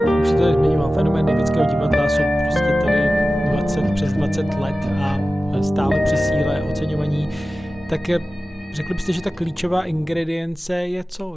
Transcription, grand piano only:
X:1
M:6/8
L:1/8
Q:3/8=58
K:Cm
V:1 name="Grand piano" clef=bass
E,, B,, E, G, [B,,e] [E,f] | D,, D, F, A, D, F, | G,, E, E G,, D, G, | [C,,G,,E,B,Gc]6- |
[C,,G,,E,B,Gc]6 |]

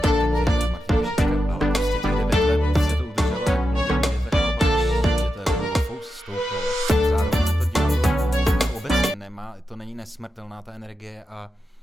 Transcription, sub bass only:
X:1
M:4/4
L:1/16
Q:1/4=105
K:D
V:1 name="Sub bass" clef=bass
_B,,,4- B,,, z A,,, z G,,,3 G,,,3 F,,,2 | D,,4- D,, z C,, z B,,,3 B,,,3 A,,,2 | _B,,,4- B,,, z A,,, z8 z | D,,3 E,,3 D,,2 B,,,3 A,,,2 z B,,, z |]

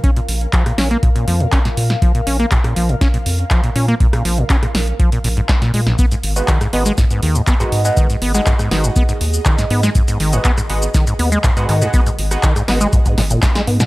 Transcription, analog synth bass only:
X:1
M:4/4
L:1/8
Q:1/4=121
K:Abdor
V:1 name="Analog synth bass" clef=bass
z B,,, z B,,, z F,, z B,, | z B,,, z B,,, z F,, z B,, | z B,,, z B,,, z B,,, z B,, | z A,,, z A,,, z E,, z A,, |
z A,,, z A,,, z E,, z A,, | z A,,, z A,,, z E,, z A,, | z A,,, z A,,, z A,,, z A,, |]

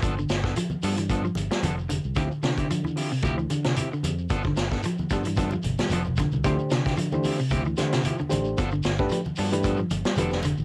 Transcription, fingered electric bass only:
X:1
M:4/4
L:1/16
Q:"Swing 16ths" 1/4=112
K:Gmix
V:1 name="Fingered electric bass" clef=bass
G,,,2 G,,,2 z2 G,,4 G,,, z F,,,3 C,, | D,, z D,6 D,,2 D,2 z2 F,,2 | G,,,2 G,,,2 z2 G,,4 G,,, z F,,,3 C,, | D,, z D,6 D,,2 D,2 z2 A,,,2 |
G,,,2 G,,,2 z2 G,,4 G,,, z F,,,3 A,,, |]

